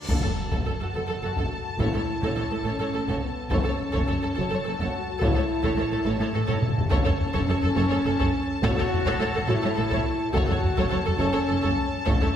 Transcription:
0.08 double bass section F#1, timpani F#2, cello section F#2, french horn section F#4, violin section A4 A5, viola section A4, taiko, impact
0.23 cello section F#2, violin section A4, viola section A4
0.51 cello section F#2, viola section A4, violin section A4, taiko
0.65 double bass section F#1, cello section F#2, viola section A4, violin section A4
0.81 cello section F#2, violin section F#4, viola section A4
0.94 double bass section F#1, cello section F#2, viola section A4, violin section A4
1.08 cello section F#2, violin section A4, viola section A4
1.22 double bass section F#1, cello section F#2, violin section F#4, viola section A4
1.37 cello section F#2, viola section A4, violin section A4, taiko
1.79 double bass section A1, cello section A2, french horn section E4, viola section A4, violin section C#5, taiko
1.94 cello section A2, viola section A4, violin section C#5
2.22 cello section A2, viola section A4, violin section C#5, taiko
2.36 double bass section A1, cello section A2, viola section A4, violin section C#5
2.51 cello section A2, viola section A4, violin section A4
2.64 double bass section A1, cello section A2, french horn section C#4, viola section A4, violin section C#5
2.80 cello section A2, viola section A4, violin section C#5
2.94 double bass section A1, cello section A2, viola section A4, violin section A4
3.08 cello section A2, viola section A4, violin section C#5, taiko
3.23 french horn section B3
3.50 double bass section F#1, cello section F#2, french horn section C#4, viola section A4, violin section C#5 A5, taiko
3.64 cello section F#2, viola section A4, violin section C#5
3.92 cello section F#2, viola section A4, violin section C#5, taiko
4.08 double bass section F#1, cello section F#2, viola section A4, violin section C#5
4.23 cello section F#2, viola section A4, violin section A4
4.35 double bass section F#1, cello section F#2, french horn section F#4, viola section A4, violin section C#5
4.50 cello section F#2, viola section A4, violin section C#5
4.64 double bass section F#1, cello section F#2, viola section A4, violin section A4
4.79 cello section F#2, viola section A4, violin section C#5, taiko
5.21 double bass section A1, cello section A2, french horn section E4, viola section A4, violin section C#5, taiko
5.35 cello section A2, viola section A4, violin section C#5
5.63 cello section A2, viola section A4, violin section C#5, taiko
5.77 double bass section A1, cello section A2, viola section A4, violin section C#5
5.92 cello section A2, viola section A4, violin section A4
6.05 double bass section A1, cello section A2, french horn section A3, viola section A4, violin section C#5
6.20 cello section A2, viola section A4, violin section C#5
6.34 double bass section A1, cello section A2, violin section A4, viola section A4
6.47 cello section A2, viola section A4, violin section C#5, taiko low-mid
6.62 taiko low-mid
6.77 taiko low
6.90 double bass section F#1, cello section F#2, french horn section C#4, viola section A4, violin section C#5 A5, taiko
7.04 cello section F#2, viola section A4, violin section C#5, taiko low
7.20 taiko low
7.32 cello section F#2, viola section A4, violin section C#5, taiko
7.48 double bass section F#1, cello section F#2, viola section A4, violin section C#5
7.63 cello section F#2, viola section A4, violin section A4, taiko low
7.75 double bass section F#1, cello section F#2, viola section A4, violin section C#5
7.89 cello section F#2, viola section A4, violin section C#5
8.04 double bass section F#1, cello section F#2, violin section A4, viola section A4
8.19 cello section F#2, viola section A4, violin section C#5, taiko
8.63 double bass section A1, cello section A2, french horn section F#4, viola section A4, violin section C#5, taiko
8.77 cello section A2, viola section A4, violin section C#5, taiko low
8.92 taiko low
9.06 cello section A2, viola section A4, violin section C#5, taiko
9.20 double bass section A1, cello section A2, viola section A4, violin section C#5
9.35 cello section A2, violin section A4, viola section A4, taiko low
9.48 double bass section A1, cello section A2, french horn section E4, viola section A4, violin section C#5
9.63 cello section A2, viola section A4, violin section C#5
9.77 double bass section A1, cello section A2, viola section A4, violin section A4
9.90 cello section A2, viola section A4, violin section C#5, taiko
10.32 double bass section F#1, cello section F#2, french horn section F#4, viola section A4, violin section C#5 A5, taiko
10.47 cello section F#2, viola section A4, violin section C#5, taiko low
10.64 taiko low
10.77 cello section F#2, viola section A4, violin section C#5, taiko
10.90 double bass section F#1, cello section F#2, viola section A4, violin section C#5
11.06 cello section F#2, viola section A4, violin section A4, taiko low
11.18 double bass section F#1, cello section F#2, french horn section C#4, viola section A4, violin section C#5
11.33 cello section F#2, viola section A4, violin section C#5
11.48 double bass section F#1, cello section F#2, violin section A4, viola section A4
11.61 cello section F#2, viola section A4, violin section C#5, taiko
12.05 double bass section A1, cello section A2, french horn section C#4, viola section A4, violin section C#5, taiko
12.21 cello section A2, viola section A4, violin section C#5, taiko low

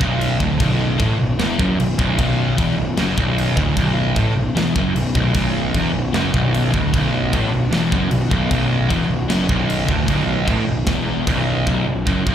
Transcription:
0.00 picked electric bass B0, distorted electric guitar B1, kick
0.21 crash
0.40 picked electric bass D1, distorted electric guitar D2, kick
0.59 picked electric bass B0, distorted electric guitar B1, kick, crash
0.99 picked electric bass A1, distorted electric guitar A2, kick, crash
1.18 picked electric bass B0, distorted electric guitar B1
1.38 picked electric bass E1, distorted electric guitar E2, snare, crash
1.59 picked electric bass F#1, distorted electric guitar F#2, kick
1.76 picked electric bass B0, crash
1.80 distorted electric guitar B1
1.98 picked electric bass B0, distorted electric guitar B1, kick
2.18 picked electric bass B0, distorted electric guitar B1, kick, crash
2.58 picked electric bass E1, distorted electric guitar E2, kick, crash
2.76 picked electric bass B0, distorted electric guitar B1
2.97 picked electric bass F#1, distorted electric guitar F#2, snare, crash
3.16 picked electric bass B0, distorted electric guitar B1, kick
3.38 crash
3.57 picked electric bass D1, distorted electric guitar D2, kick
3.77 picked electric bass B0, distorted electric guitar B1, kick, crash
4.15 picked electric bass A1, distorted electric guitar A2, kick, crash
4.35 picked electric bass B0, distorted electric guitar B1
4.55 picked electric bass E1, distorted electric guitar E2, snare, crash
4.75 picked electric bass F#1, distorted electric guitar F#2, kick
4.95 picked electric bass B0, distorted electric guitar B1, crash
5.15 picked electric bass B0, distorted electric guitar B1, kick
5.34 picked electric bass B0, distorted electric guitar B1, analog synth pad B3 D4 F#4, kick, crash
5.74 picked electric bass E1, distorted electric guitar E2, kick, crash
5.94 picked electric bass B0, distorted electric guitar B1
6.13 picked electric bass F#1, distorted electric guitar F#2, snare, crash
6.33 picked electric bass B0, distorted electric guitar B1, kick
6.54 crash
6.72 picked electric bass D1, distorted electric guitar D2, kick
6.93 picked electric bass B0, distorted electric guitar B1, kick, crash
7.32 picked electric bass A1, distorted electric guitar A2, kick, crash
7.51 picked electric bass B0, distorted electric guitar B1
7.71 picked electric bass E1, distorted electric guitar E2, snare, crash
7.92 picked electric bass F#1, distorted electric guitar F#2, kick
8.10 picked electric bass B0, distorted electric guitar B1, crash
8.29 picked electric bass B0, distorted electric guitar B1, kick
8.51 picked electric bass B0, distorted electric guitar B1, kick, crash
8.90 picked electric bass E1, distorted electric guitar E2, kick, crash
9.08 picked electric bass B0, distorted electric guitar B1
9.28 picked electric bass F#1, distorted electric guitar F#2, snare, crash
9.49 picked electric bass B0, distorted electric guitar B1, kick
9.70 crash
9.86 picked electric bass D1, distorted electric guitar D2, kick
10.06 picked electric bass B0, distorted electric guitar B1, kick, crash
10.47 picked electric bass A1, distorted electric guitar A2, kick, crash
10.66 picked electric bass B0, distorted electric guitar B1
10.86 picked electric bass E1, distorted electric guitar E2, kick, snare, crash
11.27 picked electric bass B0, distorted electric guitar B1, kick, crash
11.67 picked electric bass B0, distorted electric guitar B1, kick, china
11.88 picked electric bass B0, distorted electric guitar B1
12.07 picked electric bass F#1, distorted electric guitar F#2, kick, china
12.26 picked electric bass B0, distorted electric guitar B1, kick

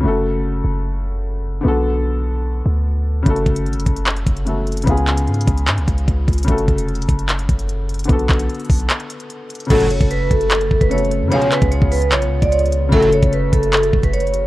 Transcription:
0.00 808-style bass F#1, grand piano C#3 A3
0.05 grand piano F#4 A4
0.64 808-style bass F#1
1.61 808-style bass B1, grand piano D3 B3
1.66 grand piano F#4 A4
2.66 808-style bass D2
3.23 808-style bass F#1, grand piano C#3 A3, kick, closed hi-hat
3.27 grand piano F#4 A4
3.36 closed hi-hat
3.46 808-style bass F#1, kick, closed hi-hat
3.56 closed hi-hat
3.66 808-style bass G#1, closed hi-hat
3.73 808-style bass F#1, closed hi-hat
3.80 closed hi-hat
3.86 808-style bass F#1, kick, closed hi-hat
3.97 closed hi-hat
4.07 clap, closed hi-hat
4.17 closed hi-hat
4.27 808-style bass F#1, kick, closed hi-hat
4.37 closed hi-hat
4.45 grand piano C#3 A3 F#4 A4, closed hi-hat
4.67 closed hi-hat
4.72 closed hi-hat
4.77 closed hi-hat
4.82 grand piano C#3 B3, closed hi-hat
4.87 808-style bass C#2, grand piano F4 G#4, kick, closed hi-hat
4.97 closed hi-hat
5.07 clap, closed hi-hat
5.17 closed hi-hat
5.27 808-style bass G#2, closed hi-hat
5.34 closed hi-hat
5.41 closed hi-hat
5.48 808-style bass C#2, kick, closed hi-hat
5.58 closed hi-hat
5.68 808-style bass G#2, clap, closed hi-hat
5.78 808-style bass C#2, closed hi-hat
5.88 808-style bass C#2, kick, closed hi-hat
5.98 closed hi-hat
6.08 808-style bass C#2, kick, closed hi-hat
6.28 808-style bass C#2, kick, closed hi-hat
6.33 closed hi-hat
6.38 closed hi-hat
6.43 grand piano C#3 A3, closed hi-hat
6.48 808-style bass F#1, grand piano F#4 A4, kick, closed hi-hat
6.58 closed hi-hat
6.68 808-style bass F1, kick, closed hi-hat
6.78 closed hi-hat
6.89 closed hi-hat
6.95 closed hi-hat
7.02 closed hi-hat
7.09 808-style bass F#1, kick, closed hi-hat
7.19 closed hi-hat
7.29 clap, closed hi-hat
7.39 closed hi-hat
7.49 808-style bass F#1, kick, closed hi-hat
7.59 closed hi-hat
7.69 closed hi-hat
7.89 closed hi-hat
7.94 closed hi-hat
7.99 closed hi-hat
8.04 grand piano D3 B3, closed hi-hat
8.09 808-style bass B1, grand piano F#4 A4, kick, closed hi-hat
8.19 closed hi-hat
8.30 808-style bass B1, kick, clap, closed hi-hat
8.40 closed hi-hat
8.50 closed hi-hat
8.55 closed hi-hat
8.60 closed hi-hat
8.65 closed hi-hat
8.70 808-style bass B1, kick, open hi-hat
8.80 closed hi-hat
8.90 clap, closed hi-hat
9.00 closed hi-hat
9.10 closed hi-hat
9.20 closed hi-hat
9.30 closed hi-hat
9.50 closed hi-hat
9.55 closed hi-hat
9.60 closed hi-hat
9.65 grand piano C#3 A3, closed hi-hat
9.70 808-style bass F#1, analog polysynth C#2 A2 F#3, ambient pad C#3 A3 F#4, grand piano F#4 A4, vibraphone A4, kick, closed hi-hat, crash
9.80 closed hi-hat
9.91 vibraphone C#5, closed hi-hat
10.01 808-style bass F#1, kick, closed hi-hat
10.11 vibraphone B4, closed hi-hat
10.31 808-style bass F#1, vibraphone A4, kick, closed hi-hat
10.41 closed hi-hat
10.51 vibraphone A4, clap, closed hi-hat
10.61 closed hi-hat
10.71 808-style bass F#1, kick
10.81 808-style bass F#1, vibraphone B4, kick, closed hi-hat
10.89 grand piano C#3 A3 F#4 A4, vibraphone C#5, closed hi-hat
10.98 closed hi-hat
11.05 closed hi-hat
11.11 closed hi-hat
11.21 808-style bass F#2
11.28 analog polysynth C#2 B2 F3, grand piano C#3 B3, ambient pad B3 F4, vibraphone C#5, closed hi-hat
11.32 grand piano F4 G#4
11.41 closed hi-hat
11.51 vibraphone B4, clap, closed hi-hat
11.62 808-style bass C#2, kick, closed hi-hat
11.71 vibraphone C#5, closed hi-hat
11.82 808-style bass C#2, kick
11.92 vibraphone B4, open hi-hat
12.02 closed hi-hat
12.12 808-style bass B1, vibraphone C#5, clap, closed hi-hat
12.22 closed hi-hat
12.27 808-style bass C#2
12.42 808-style bass C#2, vibraphone D5, kick, closed hi-hat
12.52 vibraphone C#5, closed hi-hat
12.59 closed hi-hat
12.66 closed hi-hat
12.72 closed hi-hat
12.89 808-style bass F#1, analog polysynth C#2 A2 F#3, grand piano C#3 A3, ambient pad A3 F#4, vibraphone A4, kick, closed hi-hat
12.94 grand piano F#4 A4
13.03 closed hi-hat
13.13 vibraphone C#5, closed hi-hat
13.23 808-style bass F#1, kick, closed hi-hat
13.33 vibraphone B4, closed hi-hat
13.53 808-style bass F#1, vibraphone A4, kick, closed hi-hat
13.63 closed hi-hat
13.73 vibraphone A4, clap, closed hi-hat
13.83 closed hi-hat
13.93 808-style bass F#1, kick
14.03 vibraphone B4, kick, closed hi-hat
14.13 vibraphone C#5, closed hi-hat
14.20 closed hi-hat
14.27 closed hi-hat
14.33 closed hi-hat

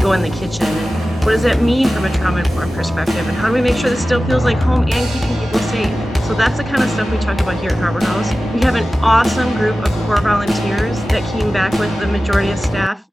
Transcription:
0.00 picked electric bass A1
0.30 picked electric bass A1
0.60 picked electric bass A1, snare, open hi-hat
0.91 picked electric bass E2
1.22 picked electric bass D2, kick, open hi-hat
1.53 kick
1.84 picked electric bass D2, snare, open hi-hat
2.14 picked electric bass D2, kick
2.45 picked electric bass E1, kick, open hi-hat
2.77 picked electric bass E2
3.06 picked electric bass E1, snare, open hi-hat
3.38 picked electric bass G#1
3.68 picked electric bass F#1, kick, snare
3.85 snare
4.00 picked electric bass E2, high tom
4.15 high tom
4.30 picked electric bass D2, mid tom
4.46 mid tom
4.61 picked electric bass D2, floor tom
4.76 floor tom
4.91 picked electric bass A1, kick, crash
5.22 picked electric bass A1, kick
5.53 picked electric bass A1, snare, crash
5.84 picked electric bass A1, kick
6.15 picked electric bass A1, kick, crash
6.46 picked electric bass A1, kick
6.77 picked electric bass A1, snare, crash
7.08 picked electric bass C#2
7.39 picked electric bass A1, kick, crash
7.70 picked electric bass A1, kick
8.00 picked electric bass A1, snare, crash
8.31 kick
8.62 picked electric bass E2, kick, crash
8.93 picked electric bass D2, kick
9.24 picked electric bass E1, snare, crash
9.56 picked electric bass A1
9.85 picked electric bass A1, kick, crash
10.17 picked electric bass A1, kick
10.47 picked electric bass A1, snare, crash
10.78 picked electric bass A1, kick
10.95 snare
11.10 picked electric bass A1, kick, crash
11.40 picked electric bass A1, kick
11.72 picked electric bass A1, snare, crash
12.03 picked electric bass C#2
12.33 picked electric bass A1, kick, crash
12.64 picked electric bass A1, kick

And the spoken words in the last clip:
go in the kitchen? And what does that mean from a trauma informed perspective? And how do we make sure this still feels like home and keeping people safe? So that's the kind of stuff we talk about here at Harbor House. We have an awesome group of core volunteers that came back with the majority of staff